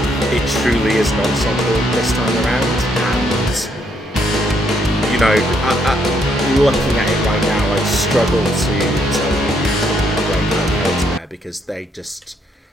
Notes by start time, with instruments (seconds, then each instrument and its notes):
0.03 picked electric bass C#2, distorted electric guitar C#3 G#3 C#4, kick, ride
0.19 picked electric bass C#2, distorted electric guitar C#3 G#3 C#4, snare
0.38 picked electric bass C#2, distorted electric guitar C#3 G#3 C#4, kick, ride
0.55 picked electric bass C#2, distorted electric guitar C#3 G#3 C#4, snare
0.72 picked electric bass C#2, distorted electric guitar C#3 G#3 C#4, kick, ride
0.89 picked electric bass C#2, distorted electric guitar C#3 G#3 C#4, snare
1.06 picked electric bass C#2, distorted electric guitar C#3 G#3 C#4, kick, ride
1.23 picked electric bass C#2, distorted electric guitar C#3 G#3 C#4, snare
1.40 picked electric bass B1, distorted electric guitar B2 F#3 B3, kick, ride
1.58 picked electric bass B1, distorted electric guitar B2 F#3 B3, snare
1.75 picked electric bass B1, distorted electric guitar B2 F#3 B3, kick, ride
1.92 picked electric bass B1, distorted electric guitar B2 F#3 B3, snare
2.09 picked electric bass B1, distorted electric guitar B2 F#3 B3, kick, ride
2.26 picked electric bass B1, distorted electric guitar B2 F#3 B3, snare
2.43 picked electric bass B1, distorted electric guitar B2 F#3 B3, kick, ride
2.61 picked electric bass B1, distorted electric guitar B2 F#3 B3, snare
2.78 picked electric bass B1, distorted electric guitar B2 F#3 B3, kick, ride
2.95 picked electric bass B1, distorted electric guitar B2 F#3 B3, snare
3.13 picked electric bass B1, distorted electric guitar B2 F#3 B3, kick, ride
3.31 picked electric bass G1, distorted electric guitar B2 F#3 B3, snare
3.47 kick, crash
4.15 picked electric bass G#1, distorted electric guitar G#2 D#3 G#3, kick, crash
4.33 picked electric bass G#1, snare
4.50 picked electric bass G#1, kick, ride
4.67 picked electric bass G#1, distorted electric guitar G#2 D#3 G#3, snare
4.85 picked electric bass G#1, kick, ride
5.01 picked electric bass G#1, overdriven electric guitar G#2 D#3 G#3, snare
5.19 picked electric bass G#1, distorted electric guitar G#2 D#3 G#3, kick, ride
5.36 picked electric bass F1, distorted electric guitar F2 C3 F3, snare
5.53 picked electric bass F1, kick, ride
5.71 picked electric bass F1, snare
5.87 picked electric bass F1, distorted electric guitar F2 C3 F3, kick, ride
6.05 picked electric bass C2, snare
6.21 picked electric bass C#2, distorted electric guitar C#3 G#3 C#4, kick, ride
6.39 picked electric bass C#2, snare
6.56 picked electric bass C#2, kick, ride
6.73 picked electric bass F1, distorted electric guitar C#3 G#3 C#4, snare
6.90 picked electric bass G#1, distorted electric guitar G#2 D#3 G#3, kick, ride
7.07 picked electric bass G#1, snare
7.24 picked electric bass G#1, kick, ride
7.42 picked electric bass G#1, distorted electric guitar G#2 D#3 G#3, snare
7.59 picked electric bass G#1, kick, ride
7.76 picked electric bass G#1, overdriven electric guitar D#3 G#3, snare
7.80 overdriven electric guitar G#2
7.93 picked electric bass G1, distorted electric guitar G#2 D#3 G#3, kick, ride
8.11 picked electric bass F1, distorted electric guitar F2 C3 F3, snare
8.27 picked electric bass F1, kick, ride
8.45 picked electric bass F1, snare
8.62 picked electric bass F1, distorted electric guitar F2 C3 F3, kick, ride
8.80 picked electric bass D2, snare
8.96 picked electric bass C#2, distorted electric guitar C#3 G#3 C#4, kick, ride
9.14 picked electric bass C#2, snare
9.31 picked electric bass C#2, kick, snare
9.48 picked electric bass F1, distorted electric guitar C#3 G#3 C#4, snare
9.65 picked electric bass G#1, distorted electric guitar G#2 D#3 G#3, kick, crash
9.82 picked electric bass G#1, snare
9.99 picked electric bass G#1, kick, ride
10.16 picked electric bass G#1, distorted electric guitar G#2 D#3 G#3, snare
10.33 picked electric bass G#1, kick, ride
10.50 picked electric bass G#1, overdriven electric guitar G#2 D#3 G#3, snare
10.67 picked electric bass E1, distorted electric guitar G#2 D#3 G#3, kick, ride
10.84 picked electric bass F1, distorted electric guitar F2 C3 F3, snare
11.02 picked electric bass F1, kick, ride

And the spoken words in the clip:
it truly is an ensemble this time around and you know I, I, looking at it right now i'd struggle to tell you who's going to be the breakout character there because they just